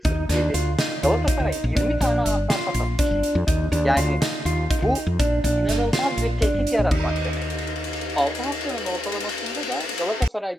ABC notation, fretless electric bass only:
X:1
M:7/8
L:1/16
Q:1/4=122
K:Eb
V:1 name="Fretless electric bass" clef=bass
E,,2 E,,2 D,,2 z2 E,,2 z D,, z B,,, | B,,,2 B,,,2 G,,,2 z2 B,,,2 z G,,, z F,, | E,,2 E,,2 D,,2 z2 E,,2 z D,, z F,, | B,,,2 B,,,2 G,,,2 z2 B,,,2 z G,,, z B,,, |
E,,12- E,,2- | E,,12- E,,2 |]